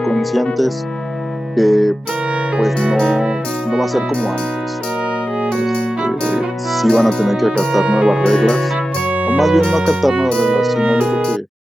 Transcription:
0.00 0.65 B2 medium
0.00 0.69 D#3 medium
0.00 0.64 B3 medium
0.00 0.44 G#4 medium
0.44 0.55 F#4 medium
0.67 1.85 C#3 soft
0.67 1.84 E3 medium
0.67 1.84 G#3 soft
0.67 1.36 E4 medium
2.06 3.46 C#3 medium
2.06 3.46 E3 medium
2.06 2.54 A#4 loud
2.06 2.72 C#5 medium
2.06 tambourine medium
2.53 2.76 G#4 medium
2.76 2.98 F#4 medium
2.76 3.47 E5 medium
2.76 tambourine medium
2.99 3.21 D#4 medium
2.99 tambourine soft
3.22 3.44 E4 medium
3.44 4.85 B2 medium
3.44 4.13 F#3 medium
3.44 3.67 D#4 medium
3.44 4.14 D#5 medium
3.44 tambourine medium
3.69 3.91 F#4 medium
3.92 4.14 E4 medium
4.14 4.81 F#3 medium
4.14 4.82 D#4 medium
4.14 4.82 B4 medium
4.14 tambourine medium
4.38 tambourine medium
4.82 6.19 A#2 medium
4.82 5.50 F#3 medium
4.82 5.28 A#4 medium
4.82 5.53 D#5 medium
4.82 tambourine medium
5.30 5.54 G#4 medium
5.51 6.18 F#3 medium
5.51 5.96 F#4 medium
5.51 6.21 C#5 medium
5.51 tambourine soft
5.74 tambourine medium
5.97 6.05 E4 loud
6.20 7.54 B2 medium
6.20 6.88 F#3 medium
6.20 6.41 D#4 medium
6.20 6.88 B4 medium
6.20 tambourine medium
6.42 6.50 F#4 medium
6.64 6.86 E4 medium
6.87 7.56 F#3 medium
6.87 7.57 D#4 medium
6.87 7.12 D#5 medium
6.87 tambourine medium
7.11 7.33 B4 medium
7.11 tambourine medium
7.34 7.56 D#5 medium
7.55 8.95 C#3 medium
7.55 8.90 E3 medium
7.55 8.03 A#4 loud
7.55 10.00 C#5 medium
7.55 tambourine medium
8.02 8.26 G#4 medium
8.24 8.69 F#4 loud
8.24 tambourine medium
8.49 tambourine medium
8.70 8.78 E4 loud
8.93 10.30 F#2 medium
8.93 9.61 F#3 medium
8.93 9.41 C#5 loud
8.93 tambourine medium
9.39 9.61 B4 loud
9.62 10.15 F#3 medium
9.62 10.07 A#4 loud
9.62 tambourine medium
9.86 tambourine medium
10.08 10.30 F#4 loud
10.31 11.38 B2 medium
10.31 11.38 D#3 medium
10.31 10.76 B4 loud
10.31 11.02 D#5 medium
10.31 tambourine medium
10.77 11.02 A#4 loud
11.00 11.38 G#4 loud
11.00 11.38 B4 medium
11.00 tambourine medium
11.24 tambourine medium

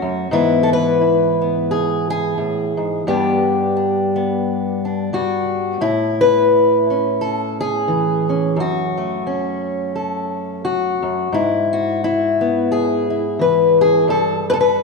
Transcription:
0.00 0.31 F#2 medium
0.00 0.32 A3 soft
0.00 0.32 C#4 soft
0.00 0.32 F#4 medium
0.31 2.37 G#2 medium
0.31 3.07 E3 soft
0.31 1.41 B3 soft
0.31 1.00 E4 medium
0.63 0.71 A4 medium
0.73 1.70 B4 loud
1.01 3.04 E4 soft
1.41 3.04 B3 soft
1.71 2.09 G#4 medium
2.10 3.08 G#4 medium
2.38 2.77 A2 medium
2.77 3.07 G#2 medium
3.07 5.79 G2 medium
3.07 5.12 G3 soft
3.07 4.15 B3 soft
3.07 3.75 D4 soft
3.07 5.13 G4 medium
3.76 4.84 D4 soft
4.16 5.79 B3 soft
4.85 5.79 D4 soft
5.13 5.79 G3 medium
5.13 5.83 F#4 medium
5.81 8.53 A2 medium
5.81 6.90 E4 medium
6.21 7.20 B4 medium
6.90 8.28 C#4 soft
7.21 7.60 A4 medium
7.60 8.58 G#4 loud
7.88 8.57 E3 medium
8.29 8.55 C#4 soft
8.56 11.01 F#2 medium
8.56 9.95 F#4 medium
8.97 11.33 A3 soft
9.27 11.33 C#4 soft
9.95 10.64 A4 soft
10.65 11.33 F#4 medium
11.02 11.32 F#2 medium
11.32 14.04 G#2 medium
11.32 12.02 E4 medium
11.73 12.70 F#4 medium
12.04 13.09 E4 medium
12.41 14.04 B3 soft
12.72 13.39 G#4 medium
13.10 14.04 E4 soft
13.39 14.08 E3 medium
13.39 13.79 B4 medium
13.81 14.09 G#4 medium
14.08 14.83 G2 medium
14.08 14.48 A4 medium
14.50 14.59 A4 medium
14.50 14.53 B4 medium
14.61 14.83 B4 medium

